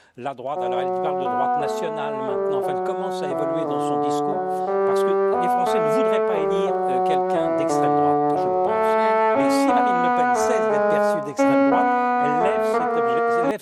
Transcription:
0.56 1.21 F#3 medium
1.25 1.61 B3 medium
1.60 2.30 A3 medium
2.28 2.62 G3 medium
2.63 3.32 F#3 medium
3.30 3.67 E3 medium
3.65 4.34 D3 medium
4.32 4.66 F#3 medium
4.67 5.35 G3 medium
5.33 5.66 B3 medium
5.67 6.36 A3 medium
6.34 6.70 G3 medium
6.68 7.37 F#3 medium
7.35 7.69 E3 medium
7.69 8.37 D3 medium
8.35 8.70 F#3 medium
8.68 9.37 A3 loud
9.35 9.70 C#4 loud
9.69 10.37 B3 medium
10.35 10.72 A3 medium
10.70 11.21 G#3 loud
11.38 11.71 C#4 loud
11.72 12.42 B3 loud
12.40 12.73 A3 loud
12.74 12.81 A#3 loud
12.80 12.89 B3 medium
12.87 13.45 A#3 loud
13.44 13.51 C#4 medium

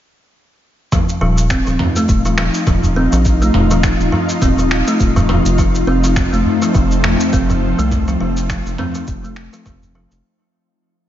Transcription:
0.92 1.20 F3 medium
0.92 kick medium
0.92 mid tom medium
0.92 shaker medium
1.09 shaker soft
1.21 1.62 D#1 loud
1.21 1.37 F3 medium
1.21 10.24 F4 medium
1.32 10.24 D#4 medium
1.38 shaker medium
1.50 1.66 C4 medium
1.50 finger snap medium
1.50 kick loud
1.50 shaker soft
1.67 1.77 D#1 medium
1.67 1.79 F3 medium
1.67 shaker soft
1.79 mid tom medium
1.79 udu medium
1.96 2.24 A3 medium
1.96 shaker medium
2.09 2.49 D#1 medium
2.09 kick loud
2.09 shaker medium
2.25 2.37 F3 medium
2.25 shaker soft
2.38 2.66 F3 loud
2.38 finger snap medium
2.54 shaker medium
2.67 3.08 D#1 medium
2.67 2.83 F3 medium
2.67 kick loud
2.67 mid tom medium
2.67 shaker medium
2.83 udu medium
2.83 shaker soft
2.96 3.12 C4 medium
3.12 3.50 A#1 medium
3.12 3.25 F3 medium
3.12 shaker medium
3.25 kick loud
3.25 shaker medium
3.42 3.69 A3 medium
3.42 shaker soft
3.54 3.95 D#1 loud
3.54 mid tom medium
3.71 3.82 F3 medium
3.71 shaker medium
3.83 4.11 F3 loud
3.83 finger snap medium
3.83 kick loud
3.83 shaker soft
3.99 4.10 D#1 medium
3.99 shaker soft
4.12 4.28 F3 medium
4.12 udu medium
4.29 shaker medium
4.42 4.82 D#1 medium
4.42 4.57 C4 medium
4.42 kick loud
4.42 mid tom medium
4.42 shaker medium
4.58 4.70 F3 medium
4.58 shaker soft
4.71 finger snap medium
4.87 5.15 A3 medium
4.87 shaker medium
5.00 5.41 D#1 loud
5.00 kick loud
5.00 shaker medium
5.16 5.28 F3 loud
5.16 udu medium
5.16 shaker soft
5.29 5.57 F3 medium
5.29 mid tom medium
5.45 5.83 F1 medium
5.45 shaker medium
5.57 10.24 F3 loud
5.57 5.74 F3 loud
5.57 kick medium
5.57 shaker medium
5.62 10.24 A3 medium
5.75 shaker soft
5.81 10.24 C4 medium
5.87 6.28 F1 medium
5.87 6.03 C4 medium
6.04 6.16 F3 medium
6.04 shaker medium
6.16 finger snap medium
6.16 kick loud
6.16 mid tom medium
6.16 shaker soft
6.33 6.43 F1 medium
6.33 6.60 A3 medium
6.33 shaker soft
6.45 udu medium
6.62 6.73 F3 medium
6.62 shaker medium
6.74 7.15 F1 medium
6.74 7.02 F3 medium
6.74 kick loud
6.74 shaker medium
6.91 shaker soft
7.04 7.20 F3 medium
7.04 finger snap medium
7.04 mid tom medium
7.20 shaker medium
7.33 7.74 F1 loud
7.33 7.49 C4 loud
7.33 kick loud
7.33 shaker medium
7.50 7.62 F3 medium
7.50 udu medium
7.50 shaker soft
7.78 8.16 C2 medium
7.78 8.06 A3 medium
7.78 shaker medium
7.91 kick loud
7.91 mid tom medium
7.91 shaker medium
8.08 8.19 F3 loud
8.08 shaker soft
8.20 8.61 F1 loud
8.20 8.48 F3 medium
8.37 shaker medium
8.50 8.65 F3 loud
8.50 finger snap medium
8.50 kick loud
8.50 shaker medium
8.66 8.76 F1 medium
8.66 shaker soft
8.78 8.94 C4 loud
8.78 mid tom medium
8.78 udu medium
8.95 9.07 F3 medium
8.95 shaker medium
9.07 9.48 F1 medium
9.07 kick loud
9.07 shaker medium
9.24 9.52 A3 medium
9.24 shaker soft
9.36 finger snap medium
9.53 9.65 F3 medium
9.53 shaker medium
9.66 10.07 F1 medium
9.66 9.94 F3 medium
9.66 kick loud
9.66 mid tom medium
9.66 shaker medium
9.82 udu medium
9.82 shaker soft
9.95 10.11 F3 medium
10.11 10.22 F1 medium
10.11 shaker medium

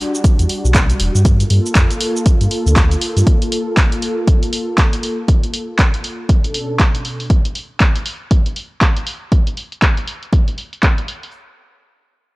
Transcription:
0.00 1.21 G3 medium
0.00 1.21 D4 medium
0.00 1.21 F#4 medium
0.15 shaker medium
0.24 kick loud
0.24 closed hi-hat medium
0.24 shaker soft
0.39 0.45 E2 medium
0.39 closed hi-hat soft
0.39 shaker soft
0.49 open hi-hat loud
0.64 0.93 B1 loud
0.64 shaker medium
0.75 kick loud
0.75 clap loud
0.75 closed hi-hat medium
0.75 shaker medium
0.90 closed hi-hat medium
0.90 shaker soft
1.00 1.09 E1 loud
1.00 open hi-hat loud
1.15 1.44 G2 loud
1.15 shaker medium
1.25 6.25 A#3 medium
1.25 6.25 F4 medium
1.25 6.25 A4 medium
1.25 kick loud
1.25 closed hi-hat medium
1.25 shaker medium
1.40 closed hi-hat soft
1.40 shaker soft
1.50 1.59 G2 loud
1.50 open hi-hat loud
1.66 shaker medium
1.75 1.85 F2 medium
1.75 kick loud
1.75 clap loud
1.75 closed hi-hat medium
1.75 shaker soft
1.91 closed hi-hat soft
1.91 shaker soft
2.01 open hi-hat loud
2.16 shaker medium
2.26 kick loud
2.26 closed hi-hat medium
2.26 shaker medium
2.41 2.47 G2 medium
2.41 closed hi-hat soft
2.41 shaker soft
2.51 open hi-hat loud
2.66 2.95 D2 loud
2.66 shaker medium
2.76 kick loud
2.76 clap loud
2.76 closed hi-hat medium
2.76 shaker medium
2.91 closed hi-hat soft
2.91 shaker soft
3.01 open hi-hat loud
3.16 3.23 G2 medium
3.16 open hi-hat medium
3.16 shaker medium
3.27 kick loud
3.27 closed hi-hat medium
3.42 closed hi-hat soft
3.52 open hi-hat loud
3.77 kick loud
3.77 clap loud
3.77 closed hi-hat medium
3.92 closed hi-hat soft
4.02 open hi-hat loud
4.27 kick loud
4.27 closed hi-hat medium
4.43 closed hi-hat soft
4.53 open hi-hat loud
4.78 kick loud
4.78 clap loud
4.78 closed hi-hat medium
4.93 closed hi-hat medium
5.03 open hi-hat loud
5.28 kick loud
5.28 closed hi-hat medium
5.43 closed hi-hat soft
5.54 open hi-hat loud
5.79 kick loud
5.79 clap loud
5.79 closed hi-hat medium
5.94 closed hi-hat soft
6.04 open hi-hat medium
6.29 7.29 B2 medium
6.29 7.29 C#4 medium
6.29 7.29 D4 medium
6.29 7.29 A4 medium
6.29 kick loud
6.29 closed hi-hat medium
6.44 closed hi-hat medium
6.54 open hi-hat loud
6.80 kick loud
6.80 clap loud
6.80 closed hi-hat medium
6.95 closed hi-hat soft
7.05 open hi-hat medium
7.20 open hi-hat medium
7.30 kick loud
7.30 closed hi-hat medium
7.45 closed hi-hat soft
7.55 open hi-hat medium
7.80 kick loud
7.80 clap loud
7.80 closed hi-hat medium
7.96 closed hi-hat medium
8.06 open hi-hat medium
8.31 kick loud
8.31 closed hi-hat medium
8.46 closed hi-hat medium
8.56 open hi-hat medium
8.81 kick loud
8.81 clap loud
8.81 closed hi-hat medium
8.97 closed hi-hat medium
9.07 open hi-hat medium
9.32 kick loud
9.32 closed hi-hat medium
9.47 closed hi-hat soft
9.57 open hi-hat medium
9.72 closed hi-hat soft
9.82 kick loud
9.82 clap loud
9.82 closed hi-hat medium
9.97 closed hi-hat medium
10.08 open hi-hat medium
10.23 closed hi-hat soft
10.33 kick loud
10.33 closed hi-hat medium
10.48 closed hi-hat medium
10.58 open hi-hat medium
10.73 closed hi-hat soft
10.83 kick loud
10.83 clap loud
10.83 closed hi-hat medium
10.98 closed hi-hat medium
11.08 open hi-hat medium
11.23 open hi-hat medium

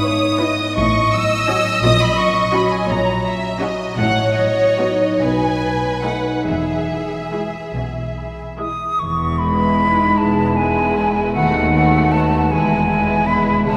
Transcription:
0.00 0.56 G#1 medium
0.00 0.56 G#2 medium
0.00 0.80 G#2 soft
0.00 0.80 B3 soft
0.00 0.39 B4 soft
0.00 0.40 C#5 medium
0.00 2.87 E5 soft
0.00 0.74 D#6 medium
0.40 0.67 B3 medium
0.40 0.67 E4 medium
0.40 4.00 E4 soft
0.40 0.80 B4 soft
0.40 2.89 D#5 medium
0.76 1.63 A1 medium
0.76 1.86 A2 medium
0.76 1.64 A2 medium
0.76 1.12 C#6 medium
1.12 2.17 F#3 soft
1.12 1.83 E6 medium
1.48 4.00 C#4 soft
1.48 1.74 C#4 medium
1.48 1.74 F#4 medium
1.48 2.52 C#5 soft
1.83 2.69 A#1 medium
1.83 4.00 A#2 medium
1.83 2.69 A#2 medium
1.83 2.00 D#6 medium
2.01 2.18 B5 medium
2.18 4.36 F#3 soft
2.18 2.53 C#6 medium
2.53 2.80 C#4 medium
2.53 2.80 F#4 medium
2.53 4.01 C#5 soft
2.53 2.71 B5 medium
2.72 2.89 G#5 medium
2.89 3.77 A#1 medium
2.89 3.77 A#2 medium
2.89 3.60 F#4 soft
2.89 3.24 C#5 medium
2.89 3.25 A#5 medium
3.25 4.01 E5 soft
3.25 3.60 E5 medium
3.60 3.88 C#4 medium
3.60 6.51 F#4 soft
3.60 3.88 F#4 medium
3.60 3.97 D#5 medium
3.97 4.99 A1 medium
3.97 4.98 A2 medium
3.97 5.25 A2 soft
3.97 5.21 C#5 medium
3.97 4.34 F#5 medium
4.37 6.51 F#3 soft
4.37 5.22 D#5 medium
4.79 5.11 B3 soft
4.79 6.03 D#4 soft
4.79 5.11 F#4 medium
4.79 6.03 B4 soft
5.21 6.24 B1 medium
5.21 6.51 B2 soft
5.21 6.24 B2 soft
5.21 6.47 B4 medium
5.21 6.04 G#5 medium
5.63 6.51 A3 soft
6.04 6.36 A3 soft
6.04 6.51 D#4 soft
6.04 6.36 D#4 soft
6.04 9.95 B4 soft
6.04 6.47 F#5 medium
6.47 7.53 E1 soft
6.47 7.53 E2 soft
6.47 8.99 E3 soft
6.47 8.35 G#4 soft
6.47 8.55 E5 medium
6.91 9.39 E4 soft
7.33 7.65 G#3 soft
7.33 7.65 E4 soft
7.33 10.95 G#4 soft
7.75 8.78 B1 soft
7.75 8.78 B2 soft
7.75 8.59 E5 soft
8.17 12.07 B5 soft
8.58 8.90 G#3 soft
8.58 8.90 E4 soft
8.58 11.38 E5 soft
8.58 9.01 D#6 medium
8.99 10.04 E1 soft
8.99 10.04 E2 soft
8.99 11.38 E3 soft
8.99 11.31 G#3 medium
8.99 13.62 B3 soft
8.99 9.40 C#6 medium
9.38 10.55 G#3 soft
9.38 10.55 E4 soft
9.38 10.18 E4 soft
9.38 10.55 B4 soft
9.38 10.19 B5 medium
9.80 10.46 D#4 soft
10.18 11.21 E1 medium
10.18 11.21 E2 soft
10.18 11.38 E4 soft
10.18 10.58 A5 medium
10.56 11.33 G#3 soft
10.56 11.34 E4 soft
10.56 12.12 B4 soft
10.56 11.33 B4 soft
10.56 11.33 G#5 medium
10.96 11.38 G#4 soft
11.33 12.37 D#2 soft
11.33 12.38 D#2 medium
11.33 12.54 D#3 soft
11.33 12.46 A3 medium
11.33 11.73 A3 soft
11.33 11.73 F#4 soft
11.33 11.72 B4 soft
11.33 12.13 F#5 medium
11.73 12.54 A3 soft
11.73 12.50 A3 soft
11.73 12.50 F#4 soft
11.73 12.49 B4 soft
12.12 12.54 F#4 soft
12.12 13.26 B4 soft
12.12 12.53 A5 medium
12.51 13.52 E1 soft
12.51 13.53 E2 soft
12.51 13.69 E3 soft
12.51 12.88 G#3 soft
12.51 13.77 G#3 medium
12.51 12.88 E4 soft
12.51 12.88 B4 soft
12.51 13.28 G#5 medium
12.89 13.64 G#3 soft
12.89 13.26 E4 soft
12.89 13.64 E4 soft
12.89 13.65 B4 soft
13.26 13.77 E4 soft
13.26 13.69 B4 soft
13.26 13.65 B5 medium
13.65 13.77 C#2 medium
13.65 13.77 C#3 soft
13.65 13.77 G#3 soft
13.65 13.77 E4 soft
13.65 13.77 E4 medium
13.65 13.77 C#5 soft
13.65 13.77 A5 medium

